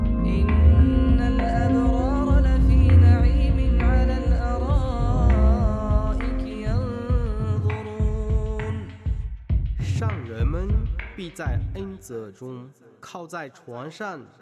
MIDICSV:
0, 0, Header, 1, 7, 480
1, 0, Start_track
1, 0, Tempo, 600000
1, 1834, Time_signature, 4, 2, 24, 8
1, 11108, End_track
2, 0, Start_track
2, 0, Title_t, "Synth texture"
2, 0, Program_c, 0, 99
2, 0, Note_on_c, 0, 72, 81
2, 1841, Note_on_c, 0, 77, 81
2, 1845, Note_off_c, 0, 72, 0
2, 3768, Note_off_c, 0, 77, 0
2, 11108, End_track
3, 0, Start_track
3, 0, Title_t, "Analog synth pad"
3, 0, Program_c, 1, 89
3, 0, Note_on_c, 1, 56, 76
3, 0, Note_on_c, 1, 60, 69
3, 0, Note_on_c, 1, 65, 69
3, 0, Note_on_c, 1, 72, 88
3, 1800, Note_off_c, 1, 56, 0
3, 1816, Note_off_c, 1, 60, 0
3, 1816, Note_off_c, 1, 65, 0
3, 1816, Note_off_c, 1, 72, 0
3, 1829, Note_on_c, 1, 65, 70
3, 1829, Note_on_c, 1, 72, 80
3, 1835, Note_on_c, 1, 58, 75
3, 1836, Note_on_c, 1, 62, 67
3, 3732, Note_off_c, 1, 65, 0
3, 3735, Note_off_c, 1, 58, 0
3, 3736, Note_off_c, 1, 62, 0
3, 3762, Note_on_c, 1, 56, 70
3, 3763, Note_on_c, 1, 60, 63
3, 3764, Note_on_c, 1, 65, 66
3, 5640, Note_off_c, 1, 72, 0
3, 5659, Note_off_c, 1, 56, 0
3, 5660, Note_off_c, 1, 60, 0
3, 5660, Note_off_c, 1, 65, 0
3, 11108, End_track
4, 0, Start_track
4, 0, Title_t, "Kalimba"
4, 0, Program_c, 2, 108
4, 151, Note_on_c, 2, 53, 75
4, 275, Note_off_c, 2, 53, 0
4, 391, Note_on_c, 2, 56, 93
4, 621, Note_off_c, 2, 56, 0
4, 631, Note_on_c, 2, 60, 103
4, 755, Note_off_c, 2, 60, 0
4, 870, Note_on_c, 2, 56, 104
4, 988, Note_off_c, 2, 56, 0
4, 1114, Note_on_c, 2, 77, 97
4, 1230, Note_off_c, 2, 77, 0
4, 1355, Note_on_c, 2, 60, 87
4, 1477, Note_off_c, 2, 60, 0
4, 1485, Note_on_c, 2, 72, 75
4, 1547, Note_off_c, 2, 72, 0
4, 1596, Note_on_c, 2, 65, 79
4, 1718, Note_off_c, 2, 65, 0
4, 11108, End_track
5, 0, Start_track
5, 0, Title_t, "Sub bass"
5, 0, Program_c, 3, 38
5, 0, Note_on_c, 3, 32, 105
5, 286, Note_on_c, 3, 39, 91
5, 298, Note_off_c, 3, 32, 0
5, 570, Note_off_c, 3, 39, 0
5, 635, Note_on_c, 3, 32, 90
5, 927, Note_off_c, 3, 32, 0
5, 1005, Note_on_c, 3, 32, 84
5, 1289, Note_off_c, 3, 32, 0
5, 1482, Note_on_c, 3, 32, 88
5, 1768, Note_off_c, 3, 32, 0
5, 1835, Note_on_c, 3, 34, 100
5, 2205, Note_on_c, 3, 41, 84
5, 2217, Note_off_c, 3, 34, 0
5, 2489, Note_off_c, 3, 41, 0
5, 2556, Note_on_c, 3, 34, 89
5, 2847, Note_off_c, 3, 34, 0
5, 2923, Note_on_c, 3, 34, 84
5, 3208, Note_off_c, 3, 34, 0
5, 3406, Note_on_c, 3, 34, 89
5, 3474, Note_off_c, 3, 34, 0
5, 3757, Note_on_c, 3, 29, 97
5, 4126, Note_on_c, 3, 36, 80
5, 4138, Note_off_c, 3, 29, 0
5, 4410, Note_off_c, 3, 36, 0
5, 4478, Note_on_c, 3, 29, 89
5, 4768, Note_off_c, 3, 29, 0
5, 4841, Note_on_c, 3, 29, 86
5, 5127, Note_off_c, 3, 29, 0
5, 5319, Note_on_c, 3, 29, 87
5, 5391, Note_off_c, 3, 29, 0
5, 11108, End_track
6, 0, Start_track
6, 0, Title_t, "Djembe"
6, 43, Note_on_c, 9, 62, 77
6, 123, Note_off_c, 9, 62, 0
6, 150, Note_on_c, 9, 62, 40
6, 230, Note_off_c, 9, 62, 0
6, 282, Note_on_c, 9, 64, 84
6, 285, Note_on_c, 9, 63, 68
6, 362, Note_off_c, 9, 64, 0
6, 365, Note_off_c, 9, 63, 0
6, 521, Note_on_c, 9, 64, 89
6, 601, Note_off_c, 9, 64, 0
6, 632, Note_on_c, 9, 62, 64
6, 712, Note_off_c, 9, 62, 0
6, 760, Note_on_c, 9, 64, 99
6, 840, Note_off_c, 9, 64, 0
6, 1110, Note_on_c, 9, 63, 66
6, 1190, Note_off_c, 9, 63, 0
6, 1354, Note_on_c, 9, 63, 33
6, 1434, Note_off_c, 9, 63, 0
6, 1485, Note_on_c, 9, 63, 76
6, 1565, Note_off_c, 9, 63, 0
6, 1588, Note_on_c, 9, 63, 78
6, 1668, Note_off_c, 9, 63, 0
6, 1962, Note_on_c, 9, 62, 74
6, 2042, Note_off_c, 9, 62, 0
6, 2072, Note_on_c, 9, 62, 32
6, 2152, Note_off_c, 9, 62, 0
6, 2202, Note_on_c, 9, 63, 61
6, 2282, Note_off_c, 9, 63, 0
6, 2558, Note_on_c, 9, 62, 58
6, 2638, Note_off_c, 9, 62, 0
6, 3040, Note_on_c, 9, 64, 68
6, 3120, Note_off_c, 9, 64, 0
6, 3169, Note_on_c, 9, 63, 64
6, 3249, Note_off_c, 9, 63, 0
6, 3404, Note_on_c, 9, 62, 45
6, 3484, Note_off_c, 9, 62, 0
6, 3645, Note_on_c, 9, 63, 79
6, 3650, Note_on_c, 9, 62, 36
6, 3652, Note_on_c, 9, 64, 78
6, 3725, Note_off_c, 9, 63, 0
6, 3730, Note_off_c, 9, 62, 0
6, 3732, Note_off_c, 9, 64, 0
6, 11108, End_track
7, 0, Start_track
7, 0, Title_t, "Drums"
7, 41, Note_on_c, 9, 46, 50
7, 48, Note_on_c, 9, 69, 24
7, 121, Note_off_c, 9, 46, 0
7, 128, Note_off_c, 9, 69, 0
7, 155, Note_on_c, 9, 69, 78
7, 235, Note_off_c, 9, 69, 0
7, 286, Note_on_c, 9, 69, 32
7, 366, Note_off_c, 9, 69, 0
7, 390, Note_on_c, 9, 26, 79
7, 390, Note_on_c, 9, 46, 70
7, 396, Note_on_c, 9, 69, 44
7, 470, Note_off_c, 9, 26, 0
7, 470, Note_off_c, 9, 46, 0
7, 476, Note_off_c, 9, 69, 0
7, 519, Note_on_c, 9, 45, 82
7, 519, Note_on_c, 9, 46, 48
7, 526, Note_on_c, 9, 69, 22
7, 599, Note_off_c, 9, 45, 0
7, 599, Note_off_c, 9, 46, 0
7, 606, Note_off_c, 9, 69, 0
7, 635, Note_on_c, 9, 36, 99
7, 638, Note_on_c, 9, 69, 78
7, 715, Note_off_c, 9, 36, 0
7, 718, Note_off_c, 9, 69, 0
7, 759, Note_on_c, 9, 46, 35
7, 765, Note_on_c, 9, 69, 34
7, 839, Note_off_c, 9, 46, 0
7, 845, Note_off_c, 9, 69, 0
7, 871, Note_on_c, 9, 46, 72
7, 874, Note_on_c, 9, 36, 106
7, 878, Note_on_c, 9, 69, 46
7, 951, Note_off_c, 9, 46, 0
7, 954, Note_off_c, 9, 36, 0
7, 958, Note_off_c, 9, 69, 0
7, 1000, Note_on_c, 9, 46, 50
7, 1007, Note_on_c, 9, 69, 23
7, 1080, Note_off_c, 9, 46, 0
7, 1087, Note_off_c, 9, 69, 0
7, 1113, Note_on_c, 9, 26, 86
7, 1120, Note_on_c, 9, 69, 74
7, 1193, Note_off_c, 9, 26, 0
7, 1200, Note_off_c, 9, 69, 0
7, 1243, Note_on_c, 9, 45, 78
7, 1250, Note_on_c, 9, 69, 30
7, 1323, Note_off_c, 9, 45, 0
7, 1330, Note_off_c, 9, 69, 0
7, 1354, Note_on_c, 9, 46, 75
7, 1361, Note_on_c, 9, 69, 45
7, 1434, Note_off_c, 9, 46, 0
7, 1441, Note_off_c, 9, 69, 0
7, 1482, Note_on_c, 9, 46, 50
7, 1483, Note_on_c, 9, 36, 58
7, 1489, Note_on_c, 9, 69, 22
7, 1562, Note_off_c, 9, 46, 0
7, 1563, Note_off_c, 9, 36, 0
7, 1569, Note_off_c, 9, 69, 0
7, 1600, Note_on_c, 9, 69, 78
7, 1680, Note_off_c, 9, 69, 0
7, 1725, Note_on_c, 9, 46, 34
7, 1732, Note_on_c, 9, 69, 32
7, 1805, Note_off_c, 9, 46, 0
7, 1812, Note_off_c, 9, 69, 0
7, 1836, Note_on_c, 9, 36, 109
7, 1838, Note_on_c, 9, 46, 66
7, 1844, Note_on_c, 9, 69, 43
7, 1916, Note_off_c, 9, 36, 0
7, 1918, Note_off_c, 9, 46, 0
7, 1924, Note_off_c, 9, 69, 0
7, 1965, Note_on_c, 9, 46, 46
7, 1972, Note_on_c, 9, 69, 23
7, 2045, Note_off_c, 9, 46, 0
7, 2052, Note_off_c, 9, 69, 0
7, 2075, Note_on_c, 9, 45, 75
7, 2082, Note_on_c, 9, 69, 74
7, 2155, Note_off_c, 9, 45, 0
7, 2162, Note_off_c, 9, 69, 0
7, 2204, Note_on_c, 9, 45, 67
7, 2211, Note_on_c, 9, 69, 28
7, 2284, Note_off_c, 9, 45, 0
7, 2291, Note_off_c, 9, 69, 0
7, 2316, Note_on_c, 9, 26, 78
7, 2316, Note_on_c, 9, 46, 66
7, 2323, Note_on_c, 9, 69, 41
7, 2396, Note_off_c, 9, 26, 0
7, 2396, Note_off_c, 9, 46, 0
7, 2403, Note_off_c, 9, 69, 0
7, 2447, Note_on_c, 9, 46, 43
7, 2453, Note_on_c, 9, 69, 20
7, 2527, Note_off_c, 9, 46, 0
7, 2533, Note_off_c, 9, 69, 0
7, 2557, Note_on_c, 9, 36, 103
7, 2563, Note_on_c, 9, 69, 77
7, 2637, Note_off_c, 9, 36, 0
7, 2643, Note_off_c, 9, 69, 0
7, 2694, Note_on_c, 9, 69, 31
7, 2774, Note_off_c, 9, 69, 0
7, 2796, Note_on_c, 9, 36, 104
7, 2799, Note_on_c, 9, 46, 64
7, 2806, Note_on_c, 9, 69, 44
7, 2876, Note_off_c, 9, 36, 0
7, 2879, Note_off_c, 9, 46, 0
7, 2886, Note_off_c, 9, 69, 0
7, 2930, Note_on_c, 9, 46, 43
7, 2937, Note_on_c, 9, 69, 22
7, 3010, Note_off_c, 9, 46, 0
7, 3017, Note_off_c, 9, 69, 0
7, 3040, Note_on_c, 9, 26, 73
7, 3040, Note_on_c, 9, 45, 58
7, 3047, Note_on_c, 9, 69, 77
7, 3120, Note_off_c, 9, 26, 0
7, 3120, Note_off_c, 9, 45, 0
7, 3127, Note_off_c, 9, 69, 0
7, 3175, Note_on_c, 9, 69, 30
7, 3255, Note_off_c, 9, 69, 0
7, 3279, Note_on_c, 9, 46, 68
7, 3285, Note_on_c, 9, 69, 42
7, 3359, Note_off_c, 9, 46, 0
7, 3365, Note_off_c, 9, 69, 0
7, 3406, Note_on_c, 9, 36, 56
7, 3409, Note_on_c, 9, 46, 41
7, 3416, Note_on_c, 9, 69, 20
7, 3486, Note_off_c, 9, 36, 0
7, 3489, Note_off_c, 9, 46, 0
7, 3496, Note_off_c, 9, 69, 0
7, 3526, Note_on_c, 9, 69, 72
7, 3606, Note_off_c, 9, 69, 0
7, 3656, Note_on_c, 9, 69, 33
7, 3736, Note_off_c, 9, 69, 0
7, 3758, Note_on_c, 9, 36, 112
7, 3761, Note_on_c, 9, 46, 62
7, 3768, Note_on_c, 9, 69, 45
7, 3838, Note_off_c, 9, 36, 0
7, 3841, Note_off_c, 9, 46, 0
7, 3848, Note_off_c, 9, 69, 0
7, 3887, Note_on_c, 9, 46, 42
7, 3893, Note_on_c, 9, 69, 22
7, 3967, Note_off_c, 9, 46, 0
7, 3973, Note_off_c, 9, 69, 0
7, 3998, Note_on_c, 9, 45, 67
7, 4004, Note_on_c, 9, 69, 73
7, 4078, Note_off_c, 9, 45, 0
7, 4084, Note_off_c, 9, 69, 0
7, 4127, Note_on_c, 9, 45, 66
7, 4134, Note_on_c, 9, 69, 31
7, 4207, Note_off_c, 9, 45, 0
7, 4214, Note_off_c, 9, 69, 0
7, 4239, Note_on_c, 9, 26, 75
7, 4239, Note_on_c, 9, 46, 62
7, 4246, Note_on_c, 9, 69, 44
7, 4319, Note_off_c, 9, 26, 0
7, 4319, Note_off_c, 9, 46, 0
7, 4326, Note_off_c, 9, 69, 0
7, 4370, Note_on_c, 9, 46, 43
7, 4377, Note_on_c, 9, 69, 21
7, 4450, Note_off_c, 9, 46, 0
7, 4457, Note_off_c, 9, 69, 0
7, 4478, Note_on_c, 9, 36, 104
7, 4489, Note_on_c, 9, 69, 76
7, 4558, Note_off_c, 9, 36, 0
7, 4569, Note_off_c, 9, 69, 0
7, 4620, Note_on_c, 9, 69, 35
7, 4700, Note_off_c, 9, 69, 0
7, 4718, Note_on_c, 9, 36, 103
7, 4725, Note_on_c, 9, 46, 66
7, 4732, Note_on_c, 9, 69, 46
7, 4798, Note_off_c, 9, 36, 0
7, 4805, Note_off_c, 9, 46, 0
7, 4812, Note_off_c, 9, 69, 0
7, 4855, Note_on_c, 9, 46, 40
7, 4862, Note_on_c, 9, 69, 21
7, 4935, Note_off_c, 9, 46, 0
7, 4942, Note_off_c, 9, 69, 0
7, 4964, Note_on_c, 9, 26, 73
7, 4971, Note_on_c, 9, 69, 71
7, 5044, Note_off_c, 9, 26, 0
7, 5051, Note_off_c, 9, 69, 0
7, 5100, Note_on_c, 9, 69, 31
7, 5180, Note_off_c, 9, 69, 0
7, 5206, Note_on_c, 9, 46, 64
7, 5213, Note_on_c, 9, 69, 41
7, 5286, Note_off_c, 9, 46, 0
7, 5293, Note_off_c, 9, 69, 0
7, 5333, Note_on_c, 9, 45, 64
7, 5333, Note_on_c, 9, 46, 41
7, 5339, Note_on_c, 9, 69, 21
7, 5413, Note_off_c, 9, 45, 0
7, 5413, Note_off_c, 9, 46, 0
7, 5419, Note_off_c, 9, 69, 0
7, 5449, Note_on_c, 9, 69, 76
7, 5529, Note_off_c, 9, 69, 0
7, 5578, Note_on_c, 9, 69, 33
7, 5658, Note_off_c, 9, 69, 0
7, 5676, Note_on_c, 9, 36, 108
7, 5680, Note_on_c, 9, 46, 61
7, 5686, Note_on_c, 9, 69, 45
7, 5756, Note_off_c, 9, 36, 0
7, 5760, Note_off_c, 9, 46, 0
7, 5766, Note_off_c, 9, 69, 0
7, 5808, Note_on_c, 9, 46, 43
7, 5814, Note_on_c, 9, 69, 22
7, 5888, Note_off_c, 9, 46, 0
7, 5894, Note_off_c, 9, 69, 0
7, 5919, Note_on_c, 9, 45, 64
7, 5926, Note_on_c, 9, 69, 77
7, 5999, Note_off_c, 9, 45, 0
7, 6006, Note_off_c, 9, 69, 0
7, 6046, Note_on_c, 9, 45, 62
7, 6053, Note_on_c, 9, 69, 31
7, 6126, Note_off_c, 9, 45, 0
7, 6133, Note_off_c, 9, 69, 0
7, 6159, Note_on_c, 9, 26, 70
7, 6159, Note_on_c, 9, 46, 58
7, 6165, Note_on_c, 9, 69, 44
7, 6239, Note_off_c, 9, 26, 0
7, 6239, Note_off_c, 9, 46, 0
7, 6245, Note_off_c, 9, 69, 0
7, 6287, Note_on_c, 9, 46, 39
7, 6293, Note_on_c, 9, 69, 21
7, 6367, Note_off_c, 9, 46, 0
7, 6373, Note_off_c, 9, 69, 0
7, 6397, Note_on_c, 9, 36, 100
7, 6406, Note_on_c, 9, 69, 75
7, 6477, Note_off_c, 9, 36, 0
7, 6486, Note_off_c, 9, 69, 0
7, 6535, Note_on_c, 9, 69, 33
7, 6615, Note_off_c, 9, 69, 0
7, 6637, Note_on_c, 9, 36, 100
7, 6639, Note_on_c, 9, 46, 62
7, 6646, Note_on_c, 9, 69, 45
7, 6717, Note_off_c, 9, 36, 0
7, 6719, Note_off_c, 9, 46, 0
7, 6726, Note_off_c, 9, 69, 0
7, 6767, Note_on_c, 9, 46, 38
7, 6773, Note_on_c, 9, 69, 22
7, 6847, Note_off_c, 9, 46, 0
7, 6853, Note_off_c, 9, 69, 0
7, 6876, Note_on_c, 9, 26, 72
7, 6876, Note_on_c, 9, 45, 52
7, 6882, Note_on_c, 9, 69, 76
7, 6956, Note_off_c, 9, 26, 0
7, 6956, Note_off_c, 9, 45, 0
7, 6962, Note_off_c, 9, 69, 0
7, 7014, Note_on_c, 9, 69, 32
7, 7094, Note_off_c, 9, 69, 0
7, 7115, Note_on_c, 9, 46, 58
7, 7122, Note_on_c, 9, 69, 43
7, 7195, Note_off_c, 9, 46, 0
7, 7202, Note_off_c, 9, 69, 0
7, 7247, Note_on_c, 9, 36, 58
7, 7248, Note_on_c, 9, 46, 40
7, 7255, Note_on_c, 9, 69, 20
7, 7327, Note_off_c, 9, 36, 0
7, 7328, Note_off_c, 9, 46, 0
7, 7335, Note_off_c, 9, 69, 0
7, 7363, Note_on_c, 9, 69, 78
7, 7443, Note_off_c, 9, 69, 0
7, 7492, Note_on_c, 9, 69, 31
7, 7572, Note_off_c, 9, 69, 0
7, 7596, Note_on_c, 9, 46, 57
7, 7599, Note_on_c, 9, 36, 106
7, 7602, Note_on_c, 9, 69, 42
7, 7676, Note_off_c, 9, 46, 0
7, 7679, Note_off_c, 9, 36, 0
7, 7682, Note_off_c, 9, 69, 0
7, 7725, Note_on_c, 9, 46, 40
7, 7732, Note_on_c, 9, 69, 22
7, 7805, Note_off_c, 9, 46, 0
7, 7812, Note_off_c, 9, 69, 0
7, 7836, Note_on_c, 9, 45, 65
7, 7843, Note_on_c, 9, 69, 73
7, 7916, Note_off_c, 9, 45, 0
7, 7923, Note_off_c, 9, 69, 0
7, 7966, Note_on_c, 9, 45, 64
7, 7973, Note_on_c, 9, 69, 28
7, 8046, Note_off_c, 9, 45, 0
7, 8053, Note_off_c, 9, 69, 0
7, 8077, Note_on_c, 9, 26, 67
7, 8077, Note_on_c, 9, 46, 57
7, 8084, Note_on_c, 9, 69, 41
7, 8157, Note_off_c, 9, 26, 0
7, 8157, Note_off_c, 9, 46, 0
7, 8164, Note_off_c, 9, 69, 0
7, 8205, Note_on_c, 9, 46, 38
7, 8212, Note_on_c, 9, 69, 21
7, 8285, Note_off_c, 9, 46, 0
7, 8292, Note_off_c, 9, 69, 0
7, 8320, Note_on_c, 9, 36, 96
7, 8323, Note_on_c, 9, 69, 72
7, 8400, Note_off_c, 9, 36, 0
7, 8403, Note_off_c, 9, 69, 0
7, 8452, Note_on_c, 9, 69, 32
7, 8532, Note_off_c, 9, 69, 0
7, 8556, Note_on_c, 9, 46, 58
7, 8559, Note_on_c, 9, 36, 101
7, 8563, Note_on_c, 9, 69, 43
7, 8636, Note_off_c, 9, 46, 0
7, 8639, Note_off_c, 9, 36, 0
7, 8643, Note_off_c, 9, 69, 0
7, 8686, Note_on_c, 9, 46, 37
7, 8693, Note_on_c, 9, 69, 20
7, 8766, Note_off_c, 9, 46, 0
7, 8773, Note_off_c, 9, 69, 0
7, 8795, Note_on_c, 9, 26, 64
7, 8802, Note_on_c, 9, 69, 70
7, 8875, Note_off_c, 9, 26, 0
7, 8882, Note_off_c, 9, 69, 0
7, 8931, Note_on_c, 9, 69, 30
7, 9011, Note_off_c, 9, 69, 0
7, 9035, Note_on_c, 9, 46, 54
7, 9042, Note_on_c, 9, 69, 42
7, 9115, Note_off_c, 9, 46, 0
7, 9122, Note_off_c, 9, 69, 0
7, 9164, Note_on_c, 9, 45, 64
7, 9164, Note_on_c, 9, 46, 37
7, 9167, Note_on_c, 9, 36, 53
7, 9171, Note_on_c, 9, 69, 19
7, 9244, Note_off_c, 9, 45, 0
7, 9244, Note_off_c, 9, 46, 0
7, 9247, Note_off_c, 9, 36, 0
7, 9251, Note_off_c, 9, 69, 0
7, 9282, Note_on_c, 9, 69, 71
7, 9362, Note_off_c, 9, 69, 0
7, 9409, Note_on_c, 9, 69, 31
7, 9489, Note_off_c, 9, 69, 0
7, 11108, End_track
0, 0, End_of_file